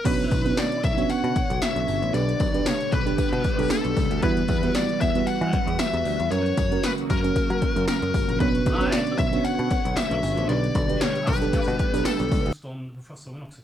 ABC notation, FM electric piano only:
X:1
M:4/4
L:1/16
Q:"Swing 16ths" 1/4=115
K:Bm
V:1 name="FM electric piano"
[B,CDFc]2 z [B,CDFB]2 z2 [B,CDFc]4- [B,CDFc] z4 | [DGB]2 z [DGB]2 z2 [DGB]2 z2 [DGA]3 z2 | [G,B,EFB]2 z [G,B,EFB]2 z2 [G,B,EFB]4- [G,B,EFB] z4 | [CF^A]2 z [CFA]2 z2 [CFA]2 z2 [CFA]3 z2 |
[B,CDFc]2 z [B,CDFc]2 z2 [B,CDFc]4- [B,CDFc] z4 | [DGB]2 z [DGB]2 z2 [DGA]2 z2 [DGB]3 z2 |]
V:2 name="FM electric piano" clef=bass
B,,6 z8 z2 | B,,6 z8 z2 | E,6 z8 z2 | z16 |
B,,6 z8 z2 | B,,6 z8 z2 |]